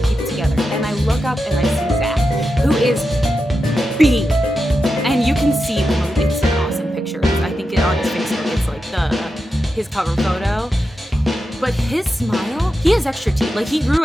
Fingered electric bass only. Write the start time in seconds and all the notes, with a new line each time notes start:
0.04 A#1
0.44 C#2
0.84 muted fingered electric bass stroke
0.99 D2
1.37 muted fingered electric bass stroke
1.51 C#2
1.64 D2
1.90 A1
2.17 A#1
2.57 D2
2.97 muted fingered electric bass stroke
3.11 A#1
3.23 A#2
3.50 muted fingered electric bass stroke
3.64 A#2
4.03 A#1
4.18 A1
4.30 A#1
4.70 C#2
5.10 muted fingered electric bass stroke
5.24 D2
5.63 muted fingered electric bass stroke
5.77 C#2
5.90 D2
6.16 D2
6.43 D#2
7.23 D#2
7.77 D#2
8.57 A#1
8.98 C#2
9.39 muted fingered electric bass stroke
9.53 D2
9.92 muted fingered electric bass stroke
10.06 C#2
10.18 D2
10.45 A1
10.72 A#1
11.13 D2
11.53 muted fingered electric bass stroke
11.67 A#1
11.79 A#2
12.06 muted fingered electric bass stroke
12.20 A#2
12.60 A#1
12.73 A1
12.87 A#1
13.27 C#2
13.67 muted fingered electric bass stroke
13.81 D2